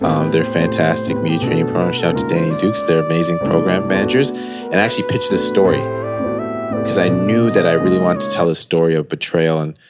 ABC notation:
X:1
M:4/4
L:1/16
Q:"Swing 16ths" 1/4=85
K:Ador
V:1 name="Flugelhorn"
B2 c4 B G A2 B A ^A c d2- | d8 z2 B6 | c2 d2 e2 d4 ^d4 ^c2 |]
V:2 name="Upright piano"
[A,,B,CEG]2 z [A,,A,CEG]2 z [A,,B,CEG]2 [B,,A,B,DF]3 z [^C,^G,^A,^D^E]3 z | z3 [C,G,A,DE]2 z [A,B,D=F^F]6- [A,B,D=F^F] z [A,B,DF]2 | [A,,A,CEG]2 z [A,,B,CEF]2 z [A,,B,CEG]2 [B,,A,B,DF]3 z [^C,^G,^A,^D^E]3 z |]